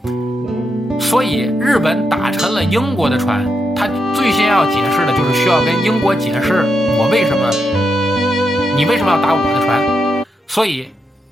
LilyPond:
<<
  \new Staff \with { instrumentName = "Violin" } { \time 6/8 \key b \minor \tempo 4. = 47 r2. | r4. g'4. | b'4 r8 cis''4. | b'4. g'4. | }
  \new Staff \with { instrumentName = "Steel-string acoustic guitar" } { \time 6/8 \key b \minor b,8 a8 d'8 a8 d'8 g16 a16 | g,8 b8 d'8 b8 d'8 b8 | b,8 a8 d'8 a8 d'8 g16 a16 | g,8 b8 d'8 b8 d'8 b8 | }
>>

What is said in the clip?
嗯所以日本打沉了英国的船，他最先要解释的就是需要跟英国解释我为什么，你为什么要打我的船？所以